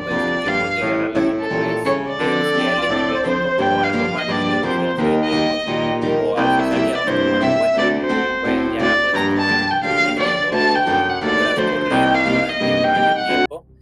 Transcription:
0.00 D5
0.10 F2 D3 F3 A#3 D4 G4
0.45 G2 D3 F3 A#3 D4 G4 F5
0.80 A2 E3 G3 C#4 E4 A4
1.14 A2 E3 G3 C#4 E4 A4
1.39 A4
1.50 A#2 E3 G3 C#4 E4 A4
1.84 C#3 E3 G3 C#4 E4 A4 C#5
2.08 D5
2.19 D3 F3 C4 D4 A4
2.41 A4
2.54 D3 F3 C4 D4 G4 A4
2.76 F4
2.88 A2 D3 F3 C4 D4 A4
3.11 C5
3.24 D3 F3 C4 D4 A4 C5
3.58 G2 D3 F3 A#3 D4 G4
3.62 G5
3.84 F5
3.93 D3 F3 A#3 D4 G4
4.18 D#5
4.27 G2 D3 F3 A#3 D4 G4
4.32 D5
4.49 A#3 D4 G4
4.62 F2 D3 F3 A#3 D4 G4 C5
4.98 D#2 D#3 G3 A#3 D#4 G4 A#4
5.23 D#5
5.31 D#3 G3 A#3 D#4 G4
5.66 A#2 D#3 G3 A#3 D#4 G4
5.88 A#3 D#4 G4
6.02 D#3 G3 A#3 D#4 G4 A#4
6.37 C2 C3 G3 A#3 E4 G4 G5
6.60 E5
6.71 C3 G3 A#3 E4 G4
6.95 D5
7.06 G2 C3 G3 A#3 E4 G4 C5
7.28 A#3 E4 G4
7.40 C3 G3 A#3 E4 G4 E5
7.75 D2 D3 A3 C4 F#4 A4 D5
8.00 C5
8.10 D3 A3 C4 F#4 A4
8.45 A2 D3 A3 C4 F#4 A4
8.67 C4 F#4 A4
8.80 D3 A3 C4 F#4 A4 D5
9.13 G2 D3 F3 A#3 D4 G4 A#5
9.37 A5
9.48 D3 F3 A#3 D4 G4
9.71 G5
9.83 D2 D3 F3 A#3 D4 G4 F5
10.04 A#3 D4 G4
10.18 D3 F3 A#3 D4 G4 D5
10.52 D2 D3 F#3 A3 D4 F#4 A4 A5
10.75 G5
10.86 F#2 D3 F#3 A3 D4 F#4 A4
11.10 F#5
11.21 D#2 D3 F#3 A3 D4 F#4 A4 D5
11.42 A3 D4 F#4
11.55 D2 D3 F#3 A3 D4 F#4 A4 C5
11.90 C2 C3 G3 A#3 D#4 G4 G5
12.15 F5
12.25 C3 G3 A#3 D#4 G4
12.49 D#5
12.59 G2 C3 G3 A#3 D#4 G4
12.82 A#3 D#4 G4 G5
12.95 C3 G3 A#3 D#4 G4
13.18 F#5
13.29 D2 D3 A3 C4 F#4 A4

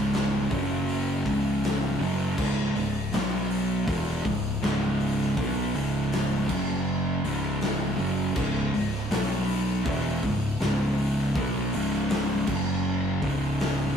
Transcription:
Already playing: C#1 C#2 G#2 C#3
0.14 snare, open hi-hat
0.50 F#1 F#2 C#3 F#3, kick, open hi-hat
0.88 open hi-hat
1.25 C#1 C#2 G#2 C#3, kick, open hi-hat
1.64 snare, open hi-hat
2.00 F#1 F#2 C#3 F#3, open hi-hat
2.37 C#1 C#2 G#2 C#3, kick, crash
2.75 C#1 C#2 G#2, open hi-hat
3.12 B1 B2 F#3 B3, snare, open hi-hat
3.51 open hi-hat
3.86 E1 E2 B2 E3, kick, open hi-hat
4.24 C#1 C#2 G#2, kick, open hi-hat
4.61 C#1 C#2 G#2 C#3, snare, open hi-hat
5.00 open hi-hat
5.21 snare
5.37 B1 B2 F#3 B3, kick, open hi-hat
5.74 C#1 C#2 G#2 C#3, open hi-hat
6.12 snare, open hi-hat
6.48 F#1 F#2 C#3 F#3, kick, crash
7.24 C#1 C#2 G#2 C#3, open hi-hat
7.61 snare, open hi-hat
7.98 F#1 F#2 C#3 F#3, open hi-hat
8.36 C#1 C#2 G#2 C#3, kick, crash
8.73 C#1 C#2 G#2, open hi-hat
8.94 snare
9.11 B1 B2 F#3 B3, snare, open hi-hat
9.48 open hi-hat
9.85 E1 E2 B2 E3, kick, open hi-hat
10.23 C#1 C#2 G#2, kick, open hi-hat
10.60 C#1 C#2 G#2 C#3, snare, open hi-hat
10.98 open hi-hat
11.18 snare
11.35 B1 B2 F#3 B3, kick, open hi-hat
11.73 C#1 C#2 G#2 C#3, open hi-hat
11.93 snare
12.10 snare, open hi-hat
12.47 F#1 F#2 C#3 F#3, kick, crash
13.22 C#1 C#2 G#2 C#3, kick, open hi-hat
13.60 snare, open hi-hat

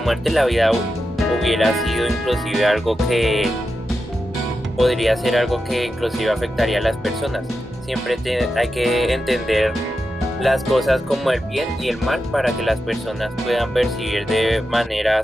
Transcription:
Already playing: E3 B3 E4 A4 B4
0.05 B1, kick, closed hi-hat
0.28 kick, snare, closed hi-hat, tambourine
0.51 F#2, kick, closed hi-hat
0.72 F#2 A3 E4 F#4 G#4 B4 E5, snare, closed hi-hat, tambourine
0.95 F2 C#4 A4, closed hi-hat
1.18 E2 E3 D#4 E4 G#4 D#5, kick, snare, closed hi-hat, tambourine
1.41 F#2 E4 G#4 D#5, kick, closed hi-hat
1.51 G#3 E4 B4
1.62 E3 B3 D#4 G#4 B4, snare, closed hi-hat, tambourine
1.87 E2, kick, snare, closed hi-hat
1.97 closed hi-hat
2.09 kick, snare, closed hi-hat, tambourine
2.29 B2 E3 D#4 G#4, kick, closed hi-hat
2.53 B3 D#4 G#4 B4, snare, closed hi-hat, tambourine
2.76 E2, closed hi-hat
2.98 B1 B2 B3 E4 A4 B4, kick, snare, closed hi-hat, tambourine
3.22 C#2 E4 A4 B4, kick, closed hi-hat
3.43 A3 E4 F#4 B4, snare, closed hi-hat, tambourine
3.56 muted picked electric bass stroke
3.67 B1, closed hi-hat
3.89 kick, snare, closed hi-hat, tambourine
4.12 F#2, kick, closed hi-hat
4.34 C#2 A3 E4 F#4 B4, snare, tambourine
4.50 mid tom
4.56 C2
4.65 floor tom
4.79 B1 B2 F#3 E4 A4 B4, kick, snare, crash, tambourine
5.02 B1, kick, closed hi-hat
5.23 B2 A3 E4 F#4 A4 B4, snare, closed hi-hat, tambourine
5.47 F#1, kick, closed hi-hat
5.58 closed hi-hat
5.70 snare, closed hi-hat, tambourine
5.92 E1, closed hi-hat
6.14 A3 E4 F#4 B4, snare, closed hi-hat, tambourine
6.36 E2, kick, closed hi-hat
6.48 C2
6.59 B1 B2 E4 A4 B4, kick, snare, closed hi-hat, tambourine
6.81 G#1, kick, closed hi-hat
7.03 F#1 A3 E4 F#4 A4 B4, snare, closed hi-hat, tambourine
7.27 B2, kick, closed hi-hat
7.49 snare, closed hi-hat, tambourine
7.71 B1, closed hi-hat
7.95 A3 E4 F#4 B4, snare, closed hi-hat, tambourine
8.17 B2, kick, closed hi-hat
8.29 F2
8.39 E2 E3 G#3 E4 G#4 C#5 D#5, kick, snare, closed hi-hat, tambourine
8.51 closed hi-hat
8.63 C#2, kick, closed hi-hat
8.84 B1 B3 D#4 E4 G#4 B4 D#5, snare, closed hi-hat, tambourine
9.08 E3, kick, snare, closed hi-hat
9.30 snare, closed hi-hat, tambourine
9.53 E2, closed hi-hat
9.75 B3 D#4 G#4 B4, snare, closed hi-hat, tambourine
9.98 F#2, kick, closed hi-hat
10.10 F2
10.21 E3 E4 G#4 F#5, kick, snare, closed hi-hat, tambourine
10.32 closed hi-hat
10.44 C#2, kick, closed hi-hat
10.65 B1 B3 D#4 E4 G#4 B4 D#5, snare, closed hi-hat, tambourine
10.89 E3, kick, closed hi-hat
11.00 closed hi-hat
11.10 snare, closed hi-hat, tambourine
11.23 E3
11.34 E2, kick, closed hi-hat
11.45 G#2
11.56 B3 D#4 G#4 B4, muted picked electric bass stroke, tambourine
11.68 E2, snare
11.78 E3, snare
11.90 snare
12.00 B1 B2 E3 B3 E4 A4 B4, kick, snare, closed hi-hat, tambourine
12.24 G#1, kick, closed hi-hat
12.46 F#1 A3 E4 F#4 A4 B4, snare, closed hi-hat, tambourine
12.70 B2, kick, snare, closed hi-hat
12.91 F#3 E4 B4, snare, closed hi-hat, tambourine
13.14 B1, closed hi-hat
13.38 A3 E4 F#4 B4, snare, closed hi-hat, tambourine
13.60 A2, kick, closed hi-hat
13.70 C2
13.81 B1 B2 E4 F#4 A4 B4, kick, snare, closed hi-hat, tambourine
13.94 closed hi-hat
14.06 G#1, kick, closed hi-hat
14.27 F#1 A3 E4 F#4 A4 B4, snare, closed hi-hat, tambourine
14.50 B2, kick, snare, closed hi-hat
14.74 snare, closed hi-hat, tambourine

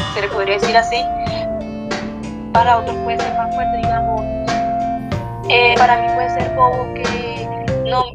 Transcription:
0.00 D2 D3 D5
0.31 F4 G4, closed hi-hat
0.62 A3 F5, snare, closed hi-hat
0.94 D4, closed hi-hat
1.26 A1 A2 E5, kick, closed hi-hat
1.60 A4 D5
1.91 D3, snare, closed hi-hat
2.23 E3, closed hi-hat
2.55 F2 F3 A3 C4 F4 C5, kick, closed hi-hat
2.59 A4
2.87 F4 G4, closed hi-hat
3.19 A3 F5, snare, closed hi-hat
3.51 C4, closed hi-hat
3.82 C2 C3 F5, kick, closed hi-hat
4.14 A4 E5
4.47 A3 F5, snare, closed hi-hat
4.79 C4, closed hi-hat
5.11 A#1 A#2 D5, kick, closed hi-hat
5.43 F4 G4, closed hi-hat
5.74 F4 F5, snare, closed hi-hat
5.79 A#4 D5
6.08 D4, closed hi-hat
6.39 F1 F3 E5, kick, closed hi-hat
6.71 A#4 D5
7.04 A2, snare, closed hi-hat
7.36 A#2, closed hi-hat
7.68 C2 C3 C5, kick, closed hi-hat

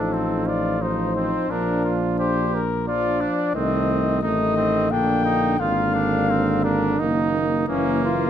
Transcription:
Already playing: A1 F3 D4 D#4 A4
0.13 C4
0.47 F4 D5
0.81 F3 D#4 C5
1.16 C4
1.50 A#1 F3 D4 A#4
1.84 F4
2.19 G4 C5
2.55 A#4
2.87 F3 D4 F4 D5
3.21 D4
3.55 C2 D#3 A3 C4 D#5
4.22 A1 D#3 A3 D#4 D#5
4.57 C4
4.90 A#1 D3 A#3 D4 G5
5.25 D#4
5.60 G#1 D3 A#3 F4 F5
5.95 D4
6.30 C4
6.64 D4 A#4
6.99 F#1 D#3 A#3 D#4
7.68 F#1 E3 A#3 C#4
8.05 F4

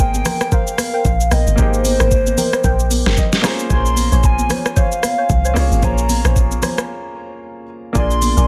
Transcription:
Already playing: G#1 A#3 D#4 G#4 A#4 C5
0.00 G5
0.14 high conga, shaker
0.25 A#4 C5 G5, cross-stick, open hi-hat, high conga, low conga, shaker
0.41 cross-stick, shaker
0.52 A#4 C5 F5 G5, kick, low conga, shaker
0.67 shaker
0.78 cross-stick, open hi-hat, high conga, shaker
0.93 A#4 C5 G5
1.05 A#1, kick, low conga, shaker
1.20 shaker
1.31 A#1 A#4 C5 D#5 G5, cross-stick, open hi-hat, high conga, shaker
1.47 G1, shaker
1.56 G#1 A#3 D#4 G4 A#4 C5 G5, kick, low conga, shaker
1.61 G#4 D#5
1.74 shaker
1.85 open hi-hat, high conga, shaker
2.00 G#1 A#4 C5 G5, cross-stick, shaker
2.11 kick, shaker
2.26 high conga, shaker
2.37 A#4 C5 G5, open hi-hat, high conga, low conga, shaker
2.53 cross-stick, shaker
2.64 A#1 A#4 C5 G5, kick, low conga, shaker
2.80 shaker
2.91 open hi-hat, high conga, shaker
3.06 G1 A#4 C5 G5, cross-stick, snare
3.17 D#5, kick, low conga, shaker
3.33 snare, shaker
3.42 A#3 C#4 F4 C5 C#5 G#5 A#5, cross-stick, snare, open hi-hat, high conga, shaker
3.46 G#4 C5
3.59 shaker
3.70 A#1 C5 C#5 G#5 C6, kick, low conga, shaker
3.86 shaker
3.97 open hi-hat, high conga, shaker
4.12 A#1 C5 C#5 G#5, shaker
4.24 G#5, kick, shaker
4.38 high conga, shaker
4.50 C5 C#5 G#5, cross-stick, open hi-hat, high conga, low conga, shaker
4.66 cross-stick, shaker
4.76 C5 C#5 F5 G#5, kick, low conga, shaker
4.92 shaker
5.03 cross-stick, open hi-hat, high conga, shaker
5.18 C5 C#5 G#5
5.30 C2, kick, low conga, shaker
5.45 C5 C#5 G#5, shaker
5.54 C2 A#3 C#4 F4, cross-stick, open hi-hat, high conga, shaker
5.58 G#4 C#5
5.72 G#1, shaker
5.82 A#1 C5 C#5 G#5 A#5, kick, low conga, shaker
5.98 shaker
6.09 open hi-hat, high conga, shaker
6.24 A#1 C5 C#5 G#5, cross-stick, shaker
6.36 kick, shaker
6.51 high conga, shaker
6.62 C5 C#5 G#5, cross-stick, open hi-hat, high conga, low conga, shaker
6.78 cross-stick, shaker
7.93 A#1 A#3 D4 F4 A#4 D5 G#5, kick, low conga, shaker
7.97 G#4 D5 C6
8.11 shaker
8.22 open hi-hat, high conga, shaker
8.37 A#1 A#4 D5 G#5, shaker

